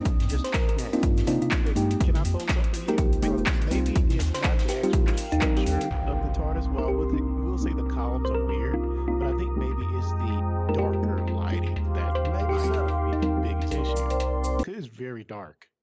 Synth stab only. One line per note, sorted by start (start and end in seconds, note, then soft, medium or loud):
0.00 0.89 A#3 medium
0.00 0.90 C4 medium
0.00 0.90 D4 medium
0.00 0.90 D#4 medium
0.93 1.25 A#3 medium
0.93 1.25 C4 medium
0.93 1.25 D4 medium
0.93 1.25 D#4 medium
1.27 1.74 A#3 medium
1.27 1.74 C4 medium
1.27 1.74 D4 medium
1.27 1.74 D#4 loud
1.75 2.84 G#3 medium
1.75 2.85 A#3 medium
1.75 2.85 D#4 medium
1.75 2.85 G4 medium
2.88 3.20 G#3 medium
2.88 3.20 A#3 medium
2.88 3.20 D#4 medium
2.88 3.20 G4 medium
3.22 3.69 G#3 medium
3.22 3.69 A#3 medium
3.22 3.69 D#4 medium
3.22 3.69 G4 loud
3.71 4.80 G3 medium
3.71 4.80 C4 medium
3.71 4.80 D#4 medium
3.71 4.80 F4 medium
4.83 5.15 G3 medium
4.83 5.15 C4 medium
4.83 5.15 D#4 medium
4.83 5.15 F4 medium
5.42 5.54 G3 medium
5.42 5.54 C4 medium
5.42 5.54 D#4 medium
5.42 5.55 A#4 loud
5.56 5.89 G3 medium
5.56 5.90 C4 medium
5.56 5.90 D#4 medium
5.56 5.90 G4 medium
6.78 7.10 A#3 medium
6.78 7.10 C4 medium
6.78 7.10 D4 medium
6.78 7.11 D#4 medium
7.12 7.59 A#3 medium
7.12 7.59 C4 medium
7.12 7.59 D4 medium
7.12 7.59 D#4 loud
7.61 8.70 A#3 medium
7.61 8.70 C4 medium
7.61 8.70 D4 medium
7.61 8.70 D#4 medium
8.73 9.05 A#3 medium
8.73 9.05 C4 medium
8.73 9.06 D4 medium
8.73 9.06 D#4 medium
9.07 9.54 A#3 medium
9.07 9.54 C4 medium
9.07 9.54 D4 medium
9.07 9.54 D#4 loud
9.56 10.65 G#3 medium
9.56 10.65 A#3 medium
9.56 10.65 D#4 medium
9.56 10.66 G4 medium
10.69 11.00 G#3 medium
10.69 11.01 A#3 medium
10.69 11.01 D#4 medium
10.69 11.01 G4 medium
11.03 11.49 G#3 medium
11.03 11.49 A#3 medium
11.03 11.49 D#4 medium
11.03 11.50 G4 loud
11.51 12.60 G3 medium
11.51 12.60 C4 medium
11.51 12.61 D#4 medium
11.51 12.61 F4 medium
12.64 12.96 G3 medium
12.64 12.96 C4 medium
12.64 12.96 D#4 medium
12.64 12.96 F4 medium
13.22 13.35 G3 medium
13.22 13.35 C4 medium
13.22 13.35 D#4 medium
13.22 13.35 A#4 loud
13.37 13.70 G3 medium
13.37 13.70 C4 medium
13.37 13.70 D#4 medium
13.37 13.70 G4 medium
14.59 14.63 A#3 medium
14.59 14.63 C4 medium
14.59 14.63 D4 medium
14.59 14.63 D#4 medium